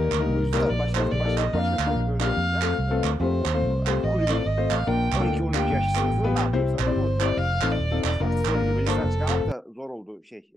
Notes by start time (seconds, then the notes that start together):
Already playing: D#3 A#4
0.12 D2, clap
0.19 A#3 D#4 G4 A#4
0.28 C2
0.53 A#3 D#4 G4 A#4, clap
0.70 A#1 D5
0.95 A#3 D#4 G4 A4 C5, clap
1.11 A#1 D5
1.25 A#3 D#4 G4 A4
1.36 D#5, clap
1.53 F2 A#3 D4 F4 A#4 F5
1.79 D2, clap
1.87 A#3 D4 F4 A#4
1.95 A#1
2.20 A#3 D4 F4 G4 F5, clap
2.37 F2
2.62 A3 C4 F4 A4, clap
2.78 C2
2.91 A3 C4 F4 A4
3.04 D2, clap
3.20 F2 A3 C4 F4 G4 C5
3.45 D#2, clap
3.54 A3 C4 F4 C5
3.62 C2
3.87 A3 C4 F4 G4 C5, clap
4.04 A1 D#5
4.28 A3 C4 F4 A4 D5, clap
4.46 G#1 D#5
4.57 A3 C4 F4 C5
4.70 A1 F5, clap
4.86 A#1 A#2 A#3 D4 F4 A#4 G5
5.12 C2, clap
5.20 A#3 D4 F4 A4
5.29 D2
5.53 A#3 D4 F4 G4 G5, clap
5.70 G1 G2
5.95 B3 F4 G4 A4, clap
6.12 A1
6.24 B3 F4 G4 B4
6.37 clap
6.53 C2 C3 C4 E4 G4 C5
6.79 A#1 C5, clap
6.86 C4 E4 G4 D5
6.96 G1
7.20 C4 E4 G4 C5 D5, clap
7.37 F1 F5
7.62 A1 C4 D#4 F4 A4, clap
7.72 D5
7.79 D#1
7.91 C4 D#4 F4 A4
8.04 E1 D5, clap
8.20 F1 A#3 D4 F4 A#4
8.45 A1, clap
8.54 A#3 D4 F4 A#4
8.62 G1
8.87 A#3 D4 F4 A4 C5, clap
9.04 F1
9.28 A3 C4 F4 A4, clap
9.45 G#1